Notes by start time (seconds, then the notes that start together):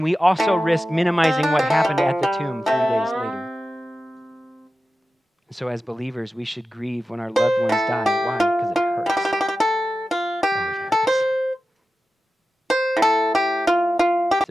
0.38 A2 A3
1.24 C4
1.43 D4
1.59 C4
1.70 A3
1.85 G3
1.98 F3
2.23 G3
2.66 C3 A3
2.97 A#3
3.13 B3
3.28 C4
7.36 C5
7.69 A2 A4
8.06 G4
8.40 F4
8.76 F4
9.06 G3 G4
9.17 G4
9.25 G4
9.33 G4
9.41 G4
9.48 G4
9.60 A4
10.11 F4
10.43 G4
10.92 A4
11.07 C5
12.70 C5
12.97 A2
13.02 A4
13.35 G4
13.67 F4
13.99 F4
14.31 G4
14.41 G4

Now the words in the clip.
we also risk minimizing what happened at the tomb three days later. And so, as believers, we should grieve when our loved ones die. Why? Because it hurts. Oh, it hurts. It's